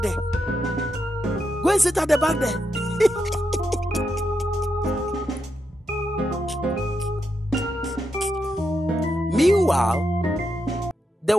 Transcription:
Already playing: F1 A#4
0.03 closed hi-hat
0.33 B4, kick, ride
0.47 A#1 F3 G#3 C#4
0.63 snare
0.77 snare
0.93 G#1 A#4, closed hi-hat
1.24 F3 G#3 C#4, open hi-hat
1.35 C#2 G4, open hi-hat
1.40 G#4
1.83 closed hi-hat
2.14 B4, open hi-hat
2.27 A#1 F3 G#3 C#4, open hi-hat
2.73 A#4, closed hi-hat
3.04 A#1
3.16 F1 G#4, open hi-hat
3.59 F4, closed hi-hat
3.91 D#3 G#3 G#4
3.95 C4
4.08 F1, open hi-hat
4.53 closed hi-hat
4.83 D#3 G#3 C4, open hi-hat
4.97 C2, open hi-hat
5.13 snare
5.28 snare
5.44 closed hi-hat
5.73 C2
5.87 C#2 G#4, open hi-hat
6.18 F3 G#3 C4
6.31 F4, closed hi-hat
6.63 F3 G#3 C4
6.76 G#1 G#4, open hi-hat
7.22 closed hi-hat
7.52 A#4, snare, ride
7.68 C2
7.83 snare
7.97 snare
8.13 G4, closed hi-hat
8.42 open hi-hat
8.57 E2 D#4, open hi-hat
8.89 E3 A#3 D#4
9.02 E4, closed hi-hat
9.34 D#3 G#3 C4
9.46 F2 F4, open hi-hat
9.91 F4, closed hi-hat
10.24 F3 G#3 C#4 D#4
10.35 A#1 F4, open hi-hat
10.67 snare
10.82 closed hi-hat

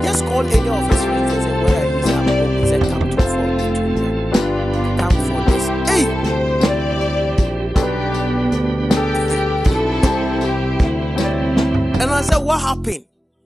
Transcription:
Already playing: E2 D3 G3 B3 D4 F4 G4 B4
0.16 F4, closed hi-hat
0.53 B1 C4 G4, kick, closed hi-hat, tambourine
0.90 C2 C3 F3 A3 C4 F4 A4 C5, kick, closed hi-hat, tambourine
1.30 A4, closed hi-hat, tambourine
1.68 D2 C5, kick, snare, closed hi-hat
2.03 C2 C3 E3 C4 E4 G4 C5, snare, tambourine
2.07 G3 C4 G4 D5
2.26 snare
2.63 mid tom
2.81 E1, floor tom, tambourine
3.01 floor tom
3.17 F1 F3 A3 C4 F4 A4 C5, kick, closed hi-hat, tambourine
3.23 A3 C4 F4
3.58 closed hi-hat, tambourine
3.95 A1, closed hi-hat
4.32 G1 G2 F3 D4 F4 G4 B4, snare, closed hi-hat, tambourine
4.36 B3 D4 F4
4.73 F4, closed hi-hat
5.10 B1 C4 E4 G4, kick, closed hi-hat, tambourine
5.46 C2 C3 E3 G3 C4 E4 F#4 G4 A#4, kick, closed hi-hat, tambourine
5.54 G4 C5
5.85 closed hi-hat, tambourine
5.90 A4
6.23 D2, snare, closed hi-hat
6.28 C5
6.60 C4 E4 G4 C5, snare, closed hi-hat, tambourine
6.64 G4 D5
6.69 D5
7.01 closed hi-hat
7.38 A#1, kick, closed hi-hat, tambourine
7.74 B1 B2 D3 G3 B3 D4 F4 G4 A4 B4, kick, closed hi-hat, tambourine
7.79 B3 D4 G4 B4
8.14 closed hi-hat, tambourine
8.52 D2, closed hi-hat
8.89 B3 D4 G4 G#4, snare, closed hi-hat, tambourine
8.97 A4
9.28 G4, closed hi-hat
9.64 B1 A4, kick, closed hi-hat, tambourine
9.69 C4 E4
10.03 C2 C3 E3 G3 C4 E4 G4 C5, kick, closed hi-hat, tambourine
10.41 G4, closed hi-hat, tambourine
10.79 D2 E4, kick, snare, closed hi-hat
11.16 C4 E4 G4 C#5, snare, tambourine
11.21 G3 C4 E4 D5
11.57 snare
11.74 mid tom
11.94 E1, floor tom, tambourine
12.32 F1, kick, closed hi-hat
12.71 closed hi-hat

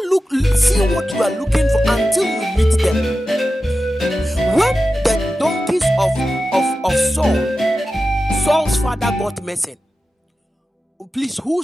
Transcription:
0.40 G1
0.44 B4
0.62 B4
0.75 G3 B3 D4 F#4 D5
0.88 C5
1.11 G3 B3 D4 F#4 E5
1.23 D5
1.47 A1 C#5
1.84 A3 C#4 E4 G4 D5
1.96 E5
2.20 A3 C#4 E4 G4 F#5
2.40 G5
2.56 D2 A4
2.79 A4
2.91 A3 C4 D4 F#4 C5
3.03 B4
3.27 A3 C4 D4 F#4 D5
3.38 C5
3.63 D2 B4
4.00 F#3 B3 D4 F#4 C5
4.10 D5
4.18 D2
4.35 B1 F#3 B3 D4 F#4 E5
4.56 A1 F#5
4.71 G1 E5
4.94 D5
5.08 G3 B3 D4 E4 E5
5.19 D5
5.44 G3 B3 D4 E4 F#5
5.81 C2 E5
6.01 E5
6.15 G3 B3 C4 E4 G5 A5
6.26 F#5
6.52 G3 B3 C4 E4 G5
6.88 D2 C5
7.22 A3 C4 D4 F#4 D5
7.33 C5
7.58 A3 C4 D4 F#4 E5
7.78 D5
7.86 A5
7.92 G1 G5
8.29 G3 B3 D4 F#4
8.65 A1 G3 B3 D4 F#4
8.86 G1
9.02 G1 G3 B3 D4 F#4 G5

